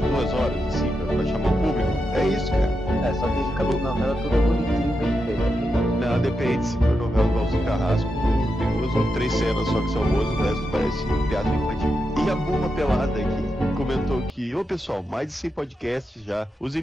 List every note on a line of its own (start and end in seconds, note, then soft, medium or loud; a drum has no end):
0.00 1.47 D1 medium
0.00 0.10 D2 medium
0.00 0.17 D2 medium
0.00 0.11 D2 medium
0.00 1.45 F#3 medium
0.00 0.27 F#3 medium
0.00 1.41 A3 medium
0.00 0.09 A3 medium
0.00 0.27 A3 medium
0.00 0.27 D4 medium
0.00 1.05 F#4 soft
0.00 0.09 F#4 medium
0.00 1.41 A4 medium
0.00 0.10 A4 medium
0.00 0.27 A4 medium
0.00 2.13 A4 medium
0.00 1.45 D5 medium
0.00 0.10 D5 medium
0.00 0.73 E5 medium
0.00 1.06 F#5 medium
0.00 taiko low medium
0.37 0.52 D2 medium
0.37 0.46 D2 medium
0.37 0.47 D2 medium
0.37 0.45 A3 medium
0.37 0.59 A3 medium
0.37 0.45 F#4 medium
0.37 0.45 A4 medium
0.37 0.45 D5 medium
0.37 taiko low soft
0.73 0.82 D2 medium
0.73 0.88 D2 medium
0.73 0.83 D2 medium
0.73 0.95 D3 medium
0.73 0.81 A3 medium
0.73 0.81 F#4 medium
0.73 0.81 A4 medium
0.73 0.81 D5 medium
0.73 1.09 D5 medium
1.08 1.23 D2 medium
1.08 1.18 D2 medium
1.08 1.31 F#3 medium
1.08 1.17 A3 medium
1.08 1.17 F#4 medium
1.08 1.17 A4 medium
1.08 1.17 D5 medium
1.08 1.45 E5 medium
1.44 1.59 F#1 medium
1.44 4.32 F#1 medium
1.44 1.54 F#1 medium
1.44 1.53 F#2 medium
1.44 4.31 C#3 medium
1.44 1.70 F#3 medium
1.44 1.66 F#3 medium
1.44 1.52 A3 medium
1.44 1.70 A3 medium
1.44 4.26 A3 medium
1.44 1.70 C#4 medium
1.44 1.52 F#4 medium
1.44 1.52 A4 medium
1.44 4.26 A4 medium
1.44 1.70 A4 medium
1.44 1.52 C#5 medium
1.44 4.31 C#5 medium
1.44 2.88 F#5 loud
1.44 taiko loud
1.79 1.89 F#1 medium
1.79 1.95 F#1 medium
1.79 1.89 F#2 medium
1.79 1.89 A3 medium
1.79 2.02 A3 medium
1.79 1.89 F#4 medium
1.79 1.87 A4 medium
1.79 1.87 C#5 medium
1.79 taiko low soft
2.15 2.31 F#1 medium
2.15 2.25 F#1 medium
2.15 2.25 F#2 medium
2.15 2.25 A3 medium
2.15 2.38 C#4 medium
2.15 2.24 F#4 medium
2.15 2.23 A4 medium
2.15 2.23 C#5 medium
2.51 2.60 F#1 medium
2.51 2.67 F#1 medium
2.51 2.61 F#2 medium
2.51 2.73 F#3 loud
2.51 2.60 A3 medium
2.51 2.60 F#4 medium
2.51 2.59 A4 medium
2.51 2.59 C#5 medium
2.51 taiko medium
2.87 3.02 F#1 medium
2.87 2.96 F#1 medium
2.87 2.97 F#2 medium
2.87 3.12 F#3 medium
2.87 3.12 A3 medium
2.87 2.96 A3 medium
2.87 3.13 C#4 medium
2.87 2.96 F#4 medium
2.87 2.95 A4 medium
2.87 3.14 A4 medium
2.87 2.95 C#5 medium
2.87 3.57 A5 loud
2.87 taiko low medium
3.23 3.32 F#1 medium
3.23 3.38 F#1 medium
3.23 3.32 F#2 medium
3.23 3.33 A3 medium
3.23 3.45 C#4 medium
3.23 3.33 F#4 medium
3.23 3.31 A4 medium
3.23 3.31 C#5 medium
3.23 5.34 C#6 soft
3.23 taiko low soft
3.59 3.67 F#1 medium
3.59 3.74 F#1 medium
3.59 3.68 F#2 medium
3.59 3.81 F#3 medium
3.59 3.68 A3 medium
3.59 3.68 F#4 medium
3.59 3.68 A4 medium
3.59 3.67 C#5 medium
3.59 4.12 A5 medium
3.95 4.03 F#1 medium
3.95 4.09 F#1 medium
3.95 4.03 F#2 medium
3.95 4.16 A3 medium
3.95 4.04 A3 medium
3.95 4.04 F#4 medium
3.95 4.03 A4 medium
3.95 4.03 C#5 medium
4.15 4.31 G5 medium
4.31 7.18 A#1 medium
4.31 4.39 A#1 medium
4.31 4.46 A#1 medium
4.31 4.40 A#2 medium
4.31 4.56 D3 medium
4.31 4.39 F3 medium
4.31 4.56 F3 medium
4.31 7.17 F3 medium
4.31 4.52 A#3 medium
4.31 7.17 A#3 medium
4.31 4.39 D4 medium
4.31 4.56 D4 medium
4.31 7.17 F4 medium
4.31 4.39 A#4 medium
4.31 4.56 A#4 medium
4.31 4.39 D5 medium
4.31 7.17 D5 medium
4.31 5.01 F5 medium
4.31 taiko medium
4.66 4.74 A#1 medium
4.66 4.81 A#1 medium
4.66 4.75 A#2 medium
4.66 4.76 F3 medium
4.66 4.88 D4 medium
4.66 4.76 D4 medium
4.66 4.75 A#4 medium
4.66 4.75 D5 medium
4.66 taiko low soft
5.02 5.10 A#1 medium
5.02 5.17 A#1 medium
5.02 5.10 A#2 medium
5.02 5.11 F3 medium
5.02 5.10 D4 medium
5.02 5.24 F4 medium
5.02 5.11 A#4 medium
5.02 5.11 D5 medium
5.02 5.56 E5 medium
5.37 5.45 A#1 medium
5.37 5.52 A#1 medium
5.37 5.46 A#2 medium
5.37 5.46 F3 medium
5.37 5.59 A#3 medium
5.37 5.46 D4 medium
5.37 5.46 A#4 medium
5.37 5.46 D5 medium
5.37 taiko medium
5.58 5.74 F5 medium
5.73 5.82 A#1 medium
5.73 5.88 A#1 medium
5.73 5.81 A#2 medium
5.73 5.99 D3 medium
5.73 5.98 F3 medium
5.73 5.82 F3 medium
5.73 5.82 D4 medium
5.73 5.99 D4 medium
5.73 5.81 A#4 medium
5.73 5.99 A#4 medium
5.73 5.82 D5 medium
5.73 6.81 D5 medium
5.73 taiko low medium
6.09 6.17 A#1 medium
6.09 6.24 A#1 medium
6.09 6.17 A#2 medium
6.09 6.17 F3 medium
6.09 6.17 D4 medium
6.09 6.31 F4 medium
6.09 6.18 A#4 medium
6.09 6.17 D5 medium
6.09 taiko low-mid medium
6.44 6.52 A#1 medium
6.44 6.59 A#1 medium
6.44 6.53 A#2 medium
6.44 6.53 F3 medium
6.44 6.66 A#3 medium
6.44 6.53 D4 medium
6.44 6.54 A#4 medium
6.44 6.54 D5 medium
6.44 8.55 A5 medium
6.44 taiko high medium
6.81 6.89 A#1 medium
6.81 6.95 A#1 medium
6.81 6.89 A#2 medium
6.81 6.90 F3 medium
6.81 7.02 D4 medium
6.81 6.90 D4 medium
6.81 6.89 A#4 medium
6.81 6.89 D5 medium
6.81 taiko low medium
7.16 7.24 A1 medium
7.16 7.31 A1 medium
7.16 10.03 A1 medium
7.16 7.24 A2 medium
7.16 7.41 E3 medium
7.16 10.02 E3 medium
7.16 12.87 A3 medium
7.16 7.41 A3 medium
7.16 7.38 A3 medium
7.16 7.25 A3 medium
7.16 7.25 E4 medium
7.16 7.41 A4 medium
7.16 12.86 A4 medium
7.16 7.26 A4 medium
7.16 7.26 C5 medium
7.16 10.02 E5 medium
7.16 7.84 E5 loud
7.16 taiko loud
7.52 7.60 A1 medium
7.52 7.66 A1 medium
7.52 7.60 A2 medium
7.52 7.61 A3 medium
7.52 7.74 C4 medium
7.52 7.60 E4 medium
7.52 7.60 A4 medium
7.52 7.61 C5 medium
7.52 taiko low soft
7.87 7.96 A1 medium
7.87 8.02 A1 medium
7.87 7.96 A2 medium
7.87 7.96 A3 medium
7.87 8.09 E4 medium
7.87 7.96 E4 medium
7.87 7.96 A4 medium
7.87 7.96 C5 medium
7.87 8.40 A5 medium
8.23 8.31 A1 medium
8.23 8.38 A1 medium
8.23 8.31 A2 medium
8.23 8.45 A3 medium
8.23 8.32 A3 medium
8.23 8.32 E4 medium
8.23 8.32 A4 medium
8.23 8.32 C5 medium
8.23 taiko medium
8.42 8.60 B5 medium
8.58 8.66 A1 medium
8.58 8.74 A1 medium
8.58 8.68 A2 medium
8.58 8.84 E3 medium
8.58 8.67 A3 medium
8.58 8.85 A3 medium
8.58 8.68 E4 medium
8.58 8.68 A4 medium
8.58 8.85 A4 medium
8.58 8.68 C5 medium
8.58 10.02 C6 loud
8.58 taiko low medium
8.94 9.03 A1 medium
8.94 9.09 A1 medium
8.94 9.03 A2 medium
8.94 9.03 A3 medium
8.94 9.16 E4 medium
8.94 9.03 E4 medium
8.94 9.03 A4 medium
8.94 9.02 C5 medium
8.94 taiko low soft
9.30 9.45 A1 medium
9.30 9.39 A1 medium
9.30 9.39 A2 medium
9.30 9.38 A3 medium
9.30 9.52 A3 medium
9.30 9.39 E4 medium
9.30 9.39 A4 medium
9.30 9.39 C5 medium
9.66 9.80 A1 medium
9.66 9.74 A1 medium
9.66 9.74 A2 medium
9.66 9.74 A3 medium
9.66 9.88 C4 medium
9.66 9.74 E4 medium
9.66 9.75 A4 medium
9.66 9.74 C5 medium
10.01 12.90 D1 medium
10.01 10.16 D2 medium
10.01 10.10 D2 medium
10.01 10.27 D3 medium
10.01 10.23 D3 medium
10.01 14.30 F#3 medium
10.01 10.27 F#3 medium
10.01 10.09 A3 medium
10.01 10.28 A3 medium
10.01 10.09 D4 medium
10.01 10.10 F#4 medium
10.01 10.11 A4 medium
10.01 10.28 A4 medium
10.01 12.87 D5 medium
10.01 10.72 D6 loud
10.01 taiko medium
10.37 10.52 D2 medium
10.37 10.46 D2 medium
10.37 10.59 F#3 medium
10.37 10.46 A3 medium
10.37 10.46 D4 medium
10.37 10.46 F#4 medium
10.37 10.46 A4 medium
10.37 taiko low soft
10.73 10.81 D2 medium
10.73 10.88 D2 medium
10.73 10.81 A3 medium
10.73 10.95 A3 medium
10.73 10.81 D4 medium
10.73 10.81 F#4 medium
10.73 10.82 A4 medium
10.73 11.43 B5 loud
11.09 11.17 D2 medium
11.09 11.23 D2 medium
11.09 11.17 D2 medium
11.09 11.30 D3 medium
11.09 11.17 A3 medium
11.09 11.17 D4 medium
11.09 11.17 F#4 medium
11.09 11.17 A4 medium
11.09 taiko medium
11.44 11.59 D2 medium
11.44 11.53 D2 medium
11.44 11.70 D3 medium
11.44 11.70 F#3 medium
11.44 11.53 A3 medium
11.44 11.70 A3 medium
11.44 11.53 D4 medium
11.44 11.53 F#4 medium
11.44 11.53 A4 medium
11.44 11.70 A4 medium
11.44 12.16 A5 medium
11.44 taiko low soft
11.80 11.94 D2 medium
11.80 11.88 D2 medium
11.80 11.89 D2 medium
11.80 11.88 A3 medium
11.80 12.02 A3 medium
11.80 11.88 D4 medium
11.80 11.89 F#4 medium
11.80 11.89 A4 medium
11.80 taiko low soft
12.16 12.24 D2 medium
12.16 12.31 D2 medium
12.16 12.25 D2 medium
12.16 12.38 D3 medium
12.16 12.24 A3 medium
12.16 12.24 D4 medium
12.16 12.24 F#4 medium
12.16 12.24 A4 medium
12.16 12.86 F#5 medium
12.16 14.27 C6 medium
12.52 12.60 D2 medium
12.52 12.66 D2 medium
12.52 12.60 D2 medium
12.52 12.73 F#3 medium
12.52 12.61 A3 medium
12.52 12.61 D4 medium
12.52 12.60 F#4 medium
12.52 12.60 A4 medium
12.87 12.96 F#1 medium
12.87 13.02 F#1 medium
12.87 14.30 F#1 medium
12.87 12.96 F#2 medium
12.87 13.13 C#3 medium
12.87 13.09 F#3 medium
12.87 13.13 F#3 medium
12.87 12.96 A3 medium
12.87 14.30 A3 medium
12.87 13.13 A3 medium
12.87 12.96 C#4 medium
12.87 12.96 F#4 medium
12.87 14.30 A4 medium
12.87 13.13 A4 medium
12.87 12.97 A4 medium
12.87 14.30 C#5 medium
12.87 13.59 C#5 medium
12.87 taiko medium
13.23 13.31 F#1 medium
13.23 13.38 F#1 medium
13.23 13.32 F#2 medium
13.23 13.45 A3 medium
13.23 13.33 A3 medium
13.23 13.32 C#4 medium
13.23 13.32 F#4 medium
13.23 13.32 A4 medium
13.58 13.66 F#1 medium
13.58 13.74 F#1 medium
13.58 13.68 F#2 medium
13.58 13.68 A3 soft
13.58 13.81 C#4 medium
13.58 13.68 C#4 medium
13.58 13.68 F#4 medium
13.58 13.67 A4 medium
13.58 13.83 B4 medium
13.85 14.08 F#5 medium
13.94 14.02 F#1 medium
13.94 14.09 F#1 medium
13.94 14.03 F#2 medium
13.94 14.17 F#3 medium
13.94 14.04 A3 soft
13.94 14.04 C#4 soft
13.94 14.03 F#4 soft
13.94 14.03 A4 soft
13.94 taiko medium
14.09 14.30 G5 medium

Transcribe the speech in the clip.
duas horas, assim, pra, pra chamar o público. É isso, cara. É, só que no capítulo de novela tudo é bonitinho, bem feito. Aqui não. Não, depende. Se for novela do Valcir Carrasco, tem duas ou três cenas só que são boas, o resto parece teatro infantil. E a Buma Pelada aqui comentou que, ô pessoal, mais de 100 podcasts já, usem